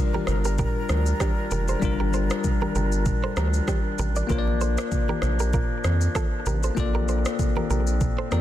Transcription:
0.00 1.77 G3 medium
0.00 4.26 G3 medium
0.00 1.78 D4 medium
0.00 8.41 D4 medium
0.00 1.79 F4 medium
0.00 4.26 F4 medium
0.00 1.83 A#4 medium
0.00 4.26 A#4 medium
0.14 0.24 G4 medium
0.14 0.23 A#4 medium
0.14 high conga medium
0.27 0.65 G1 medium
0.27 cross-stick medium
0.27 low conga medium
0.27 shaker medium
0.45 0.55 G4 medium
0.45 0.54 A#4 medium
0.45 shaker medium
0.58 0.80 G4 medium
0.58 0.79 A#4 medium
0.58 kick loud
0.58 mid tom loud
0.58 shaker medium
0.89 1.13 D2 medium
0.89 cross-stick medium
0.89 high conga medium
0.89 shaker soft
1.06 shaker medium
1.20 1.33 D4 medium
1.20 1.32 G4 medium
1.20 kick loud
1.20 cross-stick medium
1.20 high conga medium
1.20 shaker medium
1.51 1.75 F1 loud
1.51 1.63 G4 medium
1.51 1.63 A#4 medium
1.51 high conga medium
1.51 low conga medium
1.51 shaker medium
1.68 1.78 A4 medium
1.68 1.78 C5 medium
1.68 shaker medium
1.80 2.30 G1 loud
1.80 4.24 G3 medium
1.80 4.25 D4 medium
1.80 4.26 F4 medium
1.80 kick loud
1.80 low conga medium
1.80 shaker medium
1.85 4.27 A#4 medium
2.00 2.09 G4 medium
2.00 2.09 A#4 medium
2.00 high conga medium
2.13 2.25 A4 medium
2.13 2.25 C5 medium
2.13 shaker medium
2.30 cross-stick loud
2.30 shaker medium
2.44 kick loud
2.44 low conga medium
2.44 shaker medium
2.61 2.71 G4 medium
2.61 2.71 A#4 medium
2.61 high conga medium
2.75 3.12 G1 medium
2.75 2.87 G4 medium
2.75 2.87 A#4 medium
2.75 low conga medium
2.75 shaker medium
2.92 shaker medium
3.06 kick loud
3.06 mid tom loud
3.06 shaker medium
3.24 3.33 A4 medium
3.24 3.33 C5 medium
3.37 3.61 D2 medium
3.37 3.49 G4 medium
3.37 3.48 A#4 medium
3.37 cross-stick loud
3.37 high conga medium
3.37 shaker soft
3.54 shaker medium
3.68 3.80 D4 medium
3.68 3.79 G4 medium
3.68 kick loud
3.68 cross-stick medium
3.68 high conga medium
3.68 shaker medium
3.98 4.23 A1 loud
3.98 4.11 G4 medium
3.98 4.10 A#4 medium
3.98 high conga medium
3.98 low conga medium
3.98 shaker medium
4.16 4.26 A#4 medium
4.16 4.25 D5 medium
4.16 shaker medium
4.27 4.78 A#1 loud
4.27 8.41 F3 medium
4.27 6.72 A#3 medium
4.27 6.60 A#3 medium
4.27 6.73 F4 medium
4.27 6.73 A#4 medium
4.27 4.41 A#4 medium
4.27 kick loud
4.27 low conga medium
4.27 shaker medium
4.31 4.42 F4 medium
4.31 4.38 C#5 medium
4.39 6.78 D5 medium
4.47 high conga medium
4.61 4.73 A4 medium
4.61 4.72 C5 medium
4.61 shaker medium
4.78 4.88 A#4 medium
4.78 4.87 D5 medium
4.78 cross-stick loud
4.78 shaker medium
4.92 kick loud
4.92 low conga medium
4.92 shaker medium
5.09 5.19 G4 medium
5.09 5.18 A#4 medium
5.09 high conga medium
5.22 5.60 A#1 loud
5.22 cross-stick medium
5.22 low conga medium
5.22 shaker medium
5.39 5.50 G4 medium
5.39 5.49 A#4 medium
5.39 shaker medium
5.53 5.75 F4 medium
5.53 5.74 A#4 loud
5.53 kick loud
5.53 mid tom loud
5.53 shaker medium
5.84 6.08 F2 medium
5.84 cross-stick medium
5.84 high conga medium
5.84 shaker soft
6.01 shaker medium
6.15 6.27 F4 medium
6.15 6.27 A4 medium
6.15 kick loud
6.15 cross-stick medium
6.15 high conga medium
6.15 shaker medium
6.46 6.70 A1 loud
6.46 6.58 G4 medium
6.46 6.58 A#4 medium
6.46 high conga medium
6.46 low conga medium
6.46 shaker medium
6.63 6.73 A4 medium
6.63 6.73 C5 medium
6.63 shaker medium
6.75 7.25 A#1 loud
6.75 8.27 A#3 medium
6.75 8.41 C4 medium
6.75 8.28 F4 medium
6.75 8.29 A4 medium
6.75 kick loud
6.75 low conga medium
6.75 shaker medium
6.80 8.30 D5 medium
6.95 7.04 G4 medium
6.95 7.04 A#4 medium
6.95 high conga medium
7.08 7.20 A4 medium
7.08 7.20 C5 medium
7.08 shaker medium
7.25 cross-stick loud
7.25 shaker medium
7.39 kick loud
7.39 low conga medium
7.39 shaker medium
7.56 7.66 G4 medium
7.56 7.66 A#4 medium
7.56 high conga medium
7.70 8.07 A#1 loud
7.70 7.82 G4 medium
7.70 7.81 A#4 medium
7.70 low conga medium
7.70 shaker medium
7.87 shaker medium
8.01 kick loud
8.01 mid tom loud
8.01 shaker medium
8.19 8.28 A4 medium
8.19 8.27 C5 medium
8.31 8.41 F2 medium
8.31 8.41 A#3 medium
8.31 8.41 F4 medium
8.31 8.41 G4 medium
8.31 8.41 A4 medium
8.31 8.41 A#4 medium
8.31 8.41 D5 medium
8.31 cross-stick loud
8.31 high conga medium
8.31 shaker soft

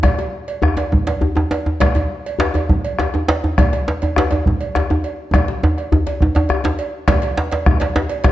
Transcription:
0.03 bombo rim medium
0.03 bombo low medium
0.03 cowbell medium
0.03 djembe slap soft
0.03 djembe tone medium
0.03 djembe bass medium
0.19 cowbell soft
0.19 djembe slap medium
0.19 djembe tone medium
0.33 djembe slap soft
0.48 cowbell soft
0.62 bombo rim medium
0.62 djembe tone loud
0.62 djembe bass medium
0.77 bombo rim soft
0.77 cowbell medium
0.77 djembe slap medium
0.77 djembe tone medium
0.92 bombo low medium
0.92 djembe tone medium
1.07 cowbell medium
1.07 djembe slap medium
1.21 djembe tone medium
1.21 djembe bass medium
1.35 djembe slap medium
1.35 djembe tone medium
1.51 cowbell soft
1.51 djembe slap medium
1.66 djembe tone medium
1.80 bombo rim loud
1.80 bombo low loud
1.80 cowbell medium
1.80 djembe slap soft
1.80 djembe slap medium
1.80 djembe bass medium
1.95 cowbell soft
1.95 djembe slap medium
1.95 djembe tone medium
2.10 djembe slap soft
2.26 cowbell soft
2.39 bombo rim loud
2.39 djembe slap loud
2.39 djembe bass medium
2.54 bombo rim soft
2.54 cowbell soft
2.54 djembe slap medium
2.54 djembe tone medium
2.69 bombo low medium
2.69 djembe tone medium
2.85 cowbell soft
2.99 bombo rim medium
2.99 cowbell soft
2.99 djembe slap medium
2.99 djembe bass medium
3.14 djembe slap medium
3.14 djembe tone medium
3.28 cowbell medium
3.28 djembe slap loud
3.44 djembe tone medium
3.58 bombo rim medium
3.58 bombo low loud
3.58 cowbell medium
3.58 djembe slap soft
3.58 djembe tone medium
3.58 djembe bass medium
3.73 cowbell soft
3.73 djembe slap medium
3.73 djembe tone medium
3.87 djembe slap soft
3.87 djembe slap medium
4.02 cowbell soft
4.02 djembe tone medium
4.16 bombo rim medium
4.16 djembe slap loud
4.16 djembe bass medium
4.31 bombo rim soft
4.31 cowbell soft
4.31 djembe slap medium
4.31 djembe tone medium
4.46 bombo low medium
4.46 djembe tone medium
4.61 cowbell soft
4.75 bombo rim medium
4.75 cowbell soft
4.75 djembe slap medium
4.75 djembe bass medium
4.90 djembe slap medium
4.90 djembe tone medium
5.04 cowbell soft
5.33 bombo rim medium
5.33 bombo low medium
5.33 cowbell soft
5.33 djembe slap soft
5.33 djembe tone loud
5.33 djembe bass medium
5.48 djembe slap medium
5.48 djembe tone medium
5.63 djembe tone loud
5.78 bombo rim soft
5.78 cowbell soft
5.92 djembe slap soft
5.92 djembe tone loud
5.92 djembe bass medium
6.07 cowbell soft
6.07 djembe slap medium
6.07 djembe tone medium
6.21 bombo rim soft
6.21 bombo low medium
6.21 djembe tone loud
6.35 cowbell soft
6.35 djembe slap soft
6.35 djembe tone loud
6.49 bombo rim medium
6.49 cowbell soft
6.49 djembe bass medium
6.64 bombo rim soft
6.64 djembe slap medium
6.64 djembe tone medium
6.79 cowbell soft
7.08 bombo rim loud
7.08 bombo low loud
7.08 cowbell medium
7.08 djembe slap loud
7.08 djembe tone loud
7.08 djembe bass medium
7.22 cowbell medium
7.22 djembe slap medium
7.37 bombo rim soft
7.37 djembe slap medium
7.51 cowbell medium
7.51 djembe slap soft
7.51 djembe slap medium
7.66 bombo rim loud
7.66 bombo low loud
7.66 djembe slap soft
7.66 djembe tone medium
7.66 djembe bass medium
7.80 cowbell medium
7.80 djembe slap medium
7.96 djembe slap loud
7.96 djembe tone medium
8.09 cowbell medium
8.09 djembe slap soft
8.24 bombo rim medium
8.24 bombo low medium
8.24 cowbell medium
8.24 djembe slap medium
8.24 djembe bass medium

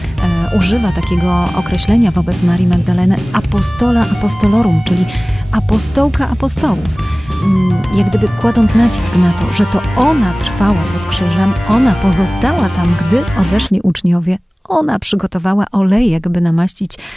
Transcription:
0.04 0.14 D#2 medium
0.04 kick medium
0.17 0.39 G1 medium
0.17 0.45 D5 loud
0.17 kick loud
0.17 open hi-hat medium
0.43 0.57 G1 medium
0.43 0.72 F5 loud
0.59 0.81 D2 medium
0.59 snare loud
0.59 open hi-hat soft
0.72 0.87 G5 medium
0.87 0.99 D2 medium
0.87 1.00 A#5 medium
1.01 1.24 D2 medium
1.01 1.16 C6 loud
1.01 kick loud
1.01 open hi-hat medium
1.17 2.00 G5 loud
1.32 1.42 D2 medium
1.40 snare soft
1.45 1.66 D#2 medium
1.45 snare loud
1.45 open hi-hat medium
1.74 1.84 D#2 medium
1.74 kick medium
1.88 2.09 D#2 medium
1.88 kick loud
1.88 open hi-hat medium
2.16 2.27 D#2 medium
2.30 2.52 A#2 medium
2.30 snare loud
2.30 open hi-hat medium
2.59 2.69 A#2 medium
2.73 2.95 A#2 medium
2.73 kick loud
2.73 open hi-hat medium
3.01 3.12 A#2 medium
3.15 3.37 C3 medium
3.15 snare loud
3.15 open hi-hat medium
3.44 3.55 C#2 medium
3.44 kick medium
3.55 3.79 D2 medium
3.55 3.86 D5 loud
3.55 kick loud
3.55 open hi-hat medium
3.84 3.97 D2 medium
3.84 4.13 F5 loud
4.00 4.22 A2 medium
4.00 snare loud
4.00 open hi-hat medium
4.14 4.32 F#5 medium
4.29 4.39 A2 medium
4.29 4.44 C6 medium
4.43 4.65 A2 medium
4.43 4.58 C6 loud
4.43 kick loud
4.43 open hi-hat medium
4.57 5.40 F#5 loud
4.72 4.82 A2 medium
4.85 5.07 A#2 medium
4.85 snare loud
4.85 open hi-hat medium
5.15 5.25 A1 medium
5.15 kick medium
5.28 5.50 G1 loud
5.28 kick loud
5.28 open hi-hat medium
5.58 5.68 G1 loud
5.71 5.92 D2 medium
5.71 snare loud
5.71 open hi-hat medium
6.00 6.10 D2 medium
6.14 6.35 D2 medium
6.14 kick loud
6.14 open hi-hat medium
6.42 6.52 D2 medium
6.56 6.77 D#2 medium
6.56 snare loud
6.56 open hi-hat medium
6.85 6.95 D#2 medium
6.85 kick medium
6.98 7.20 D2 loud
6.98 7.12 D6 loud
6.98 kick loud
6.98 snare medium
7.27 7.37 D2 medium
7.27 7.42 D6 loud
7.27 snare medium
7.40 7.62 A2 medium
7.40 7.58 C#6 loud
7.40 high tom medium
7.57 7.70 C6 medium
7.69 7.80 A2 medium
7.69 7.84 F#5 medium
7.69 high tom medium
7.84 8.05 A2 loud
7.84 7.98 C6 medium
7.84 kick loud
7.84 mid tom medium
7.98 8.14 F#5 loud
7.98 mid tom medium
8.12 8.23 A2 medium
8.12 8.28 F5 medium
8.12 mid tom medium
8.20 mid tom medium
8.26 8.48 A#2 medium
8.26 8.40 D5 medium
8.26 mid tom medium
8.40 8.55 D5 loud
8.40 floor tom medium
8.55 8.66 F#1 medium
8.55 8.71 F5 medium
8.55 floor tom medium
8.62 floor tom medium
8.69 8.96 G1 medium
8.69 8.98 G2 loud
8.69 8.98 D5 medium
8.69 kick loud
8.69 crash loud
8.97 9.38 F2 medium
8.97 9.40 F3 loud
8.97 9.11 C5 medium
8.97 kick loud
9.11 9.52 A#4 medium
9.11 snare loud
9.11 open hi-hat medium
9.41 9.81 G2 medium
9.41 9.83 G3 medium
9.41 kick medium
9.53 9.98 A#4 medium
9.53 open hi-hat medium
9.84 9.97 G1 medium
9.84 9.98 G2 medium
9.84 kick loud
9.97 10.38 A#1 medium
9.97 10.40 A#2 medium
9.97 10.28 C5 medium
9.97 snare loud
9.97 open hi-hat medium
10.26 10.40 A#4 medium
10.41 10.68 G1 medium
10.41 10.69 G2 loud
10.41 10.54 C5 medium
10.41 kick loud
10.41 open hi-hat medium
10.69 11.10 F2 medium
10.69 11.12 F3 loud
10.69 10.82 A#4 medium
10.69 kick loud
10.80 11.11 C5 medium
10.80 open hi-hat medium
10.85 snare loud
11.10 11.53 G2 medium
11.10 11.54 G3 loud
11.10 11.54 D5 medium
11.10 kick loud
11.27 open hi-hat medium
11.53 11.69 G1 medium
11.53 11.69 G2 medium
11.53 11.98 F5 loud
11.53 kick loud
11.68 12.10 A#1 medium
11.68 12.11 A#2 loud
11.68 snare loud
11.68 open hi-hat medium
11.96 12.84 G5 loud
12.12 12.40 G1 medium
12.12 12.41 G2 loud
12.12 kick loud
12.12 open hi-hat medium
12.41 12.82 F2 loud
12.41 12.83 F3 loud
12.41 kick loud
12.56 snare loud
12.56 open hi-hat medium
12.83 13.25 G2 medium
12.83 13.26 G3 medium
12.83 kick loud
12.98 open hi-hat medium
13.27 13.41 G1 medium
13.27 13.41 G2 medium
13.27 kick loud
13.41 13.66 C2 medium
13.41 13.66 C3 medium
13.41 snare loud
13.41 open hi-hat medium

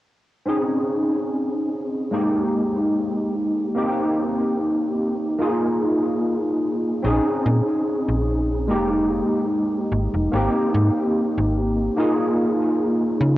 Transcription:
0.46 2.03 C4 medium
0.46 2.04 C#4 medium
0.46 2.04 D#4 medium
0.46 2.05 G#4 medium
2.11 3.68 G#3 medium
2.11 3.68 A#3 medium
2.11 3.69 D#4 medium
2.11 3.69 G4 medium
3.74 5.32 A#3 medium
3.74 5.32 C4 medium
3.74 5.33 D#4 medium
3.74 5.33 G4 medium
5.38 6.96 A#3 medium
5.38 6.97 D#4 medium
5.38 6.97 F4 medium
5.38 6.98 G#4 medium
7.03 7.20 A#1 medium
7.03 8.60 C4 medium
7.03 8.61 C#4 medium
7.03 8.61 D#4 medium
7.03 8.62 G#4 medium
7.46 7.62 A#2 medium
8.08 8.70 A#1 medium
8.67 9.22 F1 medium
8.67 10.25 G#3 medium
8.67 10.25 A#3 medium
8.67 10.26 D#4 medium
8.67 10.26 G4 medium
9.92 10.08 G#1 medium
10.14 10.28 F1 medium
10.32 10.49 G#1 medium
10.32 11.89 A#3 medium
10.32 11.90 C4 medium
10.32 11.90 D#4 medium
10.32 11.91 G4 medium
10.74 10.90 G#2 loud
11.38 11.89 G#1 medium
11.96 13.37 A#3 medium
11.96 13.37 D#4 medium
11.96 13.37 F4 medium
11.96 13.37 G#4 medium
13.21 13.37 C#3 loud

